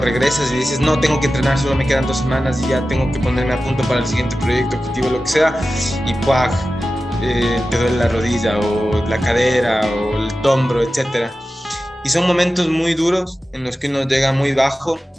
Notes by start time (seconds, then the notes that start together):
Already playing: B1 B2 D3 F#3 A3 B3 D4 F#4 A4 C#5
0.21 A3 D4 E4 B4, snare, closed hi-hat, tambourine
0.25 A4 C#5
0.53 D4
0.82 B1 B2 F#3 A3 B3 D4 A4 C#5, closed hi-hat
0.87 C#5
1.13 C#4
1.28 B1
1.43 D4 B4, snare, closed hi-hat, tambourine
1.72 B1 D4 A4 C#5, kick
1.76 A3 D4
2.01 B2 F#3 A3 F#4, closed hi-hat
2.06 D4 A4 C#5
2.33 D2
2.63 E4, snare, closed hi-hat, tambourine
2.93 G#1 D4, kick
3.20 A1 A3 B3 C#4 G#4, kick, closed hi-hat
3.25 E4 G#4 C#5
3.53 C#4
3.68 A1
3.83 E4, snare, closed hi-hat, tambourine
4.13 A1 E4, kick
4.39 A1 A3 C#4 G#4, kick, closed hi-hat
4.45 E4 G#4 C#5
5.02 F#4, snare, closed hi-hat, tambourine
5.32 E4
5.59 F#1 F#3 A3 B3 C#4 E4 G#5, closed hi-hat
5.64 E4 A4 C#5
5.92 C#4
6.08 F#1
6.22 E4, snare, closed hi-hat, tambourine
6.52 F#1 E4, kick
6.81 F#3 C#4 E4 G#4 A4 C#5, snare, closed hi-hat
7.12 A1, snare
7.41 C#4 E4 F#4 A4, snare, closed hi-hat
7.46 C#5
7.57 snare
7.72 E1 E4, snare
7.87 snare
8.00 F#1 F#3 A3 B3 C#4 E4 C#5 G#5, kick, closed hi-hat
8.05 E4 A4
8.09 C#5
8.33 C#4
8.62 E4, snare, closed hi-hat
8.92 E1 E4, kick
9.21 F#1 C#4 E4 G#4 A4, kick, closed hi-hat
9.26 C#5
9.82 D4 E4 F#4 A4, snare, closed hi-hat
9.87 C#5
10.12 G#1 E4
10.44 B4
11.05 A4
11.65 G#4